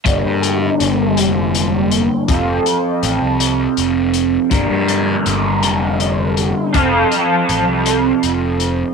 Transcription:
<<
  \new Staff \with { instrumentName = "Overdriven electric guitar" } { \time 6/8 \key g \minor \tempo 4. = 54 <g, d g bes d' g'>2. | <f c' f' a'>2. | <g, d g bes d' bes'>2. | <f c' f' a'>2. | }
  \new Staff \with { instrumentName = "Picked electric bass" } { \clef bass \time 6/8 \key g \minor g,,16 g,8. g,,8 f,,4. | f,,8 r8 a,,16 c,8. f,,4 | g,,16 g,8. g,,8 f,,4. | f,,8 r8 a,,16 c,8. f,,4 | }
  \new DrumStaff \with { instrumentName = "Drums" } \drummode { \time 6/8 <hh bd>8 hh8 hh8 hh8 hh8 hh8 | <hh bd>8 hh8 hh8 hh8 hh8 hh8 | <hh bd>8 hh8 hh8 hh8 hh8 hh8 | <hh bd>8 hh8 hh8 hh8 hh8 hh8 | }
>>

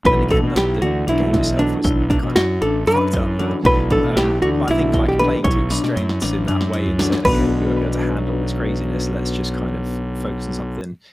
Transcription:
<<
  \new Staff \with { instrumentName = "Hollow-body jazz guitar" } { \time 7/8 \key b \minor \tempo 4 = 116 b'8 a'8 g'8 fis'8 e'4 d'8~ | d'8 d'8 fis'8 a'8 b'4 r8 | b'8 a'8 g'8 fis'8 e'8. g'16 b'8 | cis''2. r8 |
b'2.~ b'8~ | b'2.~ b'8 | }
  \new Staff \with { instrumentName = "Vibraphone" } { \time 7/8 \key b \minor e'8 d'8 e'8 d'8 d'8 e'8 d'8 | e'8 d'8 e'8 d'8 d'8 e'8 d'8 | e'8 d'8 e'8 d'8 d'8 e'8 d'8 | e'8 d'8 e'8 d'8 d'8 e'8 d'8 |
<b d' fis' b'>2.~ <b d' fis' b'>8~ | <b d' fis' b'>2.~ <b d' fis' b'>8 | }
  \new Staff \with { instrumentName = "Grand piano" } { \time 7/8 \key b \minor <e a d' fis'>4 r8 <e a d' fis'>8 r16 <e a d' fis'>16 <e a d' e'>16 r16 <e a d' fis'>8 | r2. <e a d' fis'>16 r16 | <e a d' fis'>4 r8 <e a d' fis'>8 r16 <e a d' fis'>16 <e a d' fis'>16 r16 <e a d' g'>8 | r2. <e a d' fis'>16 r16 |
<e a d' fis'>2.~ <e a d' fis'>8~ | <e a d' fis'>2.~ <e a d' fis'>8 | }
  \new Staff \with { instrumentName = "Fingered electric bass" } { \clef bass \time 7/8 \key b \minor b,,8. b,16 b,,8 d,8 b,,4. | b,,8. b,16 fis,8 a,,8 fis,4. | b,,8. b,16 b,,8 d,8 b,,4. | b,,8. b,16 fis,8 a,,8 fis,4. |
b,,2.~ b,,8~ | b,,2.~ b,,8 | }
  \new DrumStaff \with { instrumentName = "Drums" } \drummode { \time 7/8 <hh bd>8 <hh bd>8 <hh sn>8 hh8 hh8 <hh bd sn>8 hh8 | <hh bd>8 <hh bd>8 <hh sn>8 hh8 hh8 <hh bd>8 hh8 | <hh bd>8 <hh bd>8 <hh sn>8 hh8 hh8 <hh bd>8 hh8 | <hh bd>8 <hh sn>16 sn16 hh16 sn16 <hh sn>8 <hh toml>16 sn16 hh16 tomfh16 <hh sn>16 sn16 |
<cymc bd>4 r4 r4. | r4 r4 r4. | }
>>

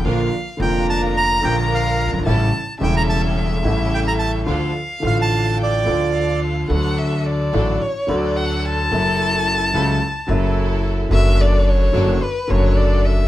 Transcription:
<<
  \new Staff \with { instrumentName = "Bandoneon" } { \time 4/4 \key d \minor \tempo 4 = 108 r4 g''8 a''8 bes''8 g''8 f''8. r16 | r4 g''16 bes''16 a''8 r4 g''16 bes''16 a''8 | r4 f''16 a''8. d''4. r8 | \key d \major r1 |
r1 | r1 | }
  \new Staff \with { instrumentName = "Violin" } { \time 4/4 \key d \minor f''4 bes''2. | a''4 e''2. | f''2 g''4 f''4 | \key d \major fis''8 e''8 d''4 cis''8 d''8 fis''8 a''8~ |
a''2.~ a''8 r8 | e''8 d''8 cis''4 b'8 cis''8 d''8 e''8 | }
  \new Staff \with { instrumentName = "String section" } { \time 4/4 \key d \minor <d' f' bes'>8 r8 <d' f' bes'>4. <d' f' bes'>4. | <cis' g' a'>8 r8 <cis' g' a'>4. <cis' g' a'>4. | <d' f' a'>8 r8 <d' f' a'>4. <d' f' a'>4. | \key d \major <d' fis' a'>4. <d' fis' a'>8 r8 <d' fis' a'>4. |
<e' fis' a'>4. <e' fis' a'>8 r8 <e' fis' a'>4. | <d' fis' a'>4. <d' fis' a'>8 r8 <d' fis' a'>4. | }
  \new Staff \with { instrumentName = "Grand piano" } { \clef bass \time 4/4 \key d \minor << { <bes,, bes, d f bes f'>8 r8 <f,, f, d f bes f'>4. <bes,, bes, d f bes f'>4. | <a,, a, cis g a e'>8 r8 <e,, e, cis g a e'>4. <a,, a, cis g a e'>4. | <d, d f a f'>8 r8 <a,, a, d f a f'>4. <d, d f a f'>4. | \key d \major <d, d fis a fis'>4. <a,, a, d fis a fis'>8 r8 <d, d fis a fis'>4. |
<fis, cis fis a e'>4. <cis, cis fis a e'>8 r8 <fis, cis fis a e'>4. | <fis, d fis a fis'>4. <fis, d fis a fis'>8 r8 <fis, d fis a fis'>4. | } \\ { r2. r8 r32 fis,,32 g,,32 gis,,32 | r1 | r1 | r1 |
r1 | r1 | } >> }
  \new Staff \with { instrumentName = "Upright bass" } { \clef bass \time 4/4 \key d \minor bes,,16. r8 r32 f,,4~ f,,16. r32 bes,,4~ bes,,32 fis,,32 g,,32 gis,,32 | a,,16. r8 r32 e,,4~ e,,16. r32 a,,4~ a,,16. r32 | d,16. r8 r32 a,,4~ a,,16. r32 d,4~ d,16. r32 | \key d \major d,4~ d,16. r32 a,,16. r8 r32 d,4~ d,16. r32 |
fis,,4~ fis,,16. r32 cis,16. r8 r32 fis,,4~ fis,,16. r32 | fis,,4~ fis,,16. r32 fis,,16. r8 r32 fis,,4~ fis,,16. r32 | }
>>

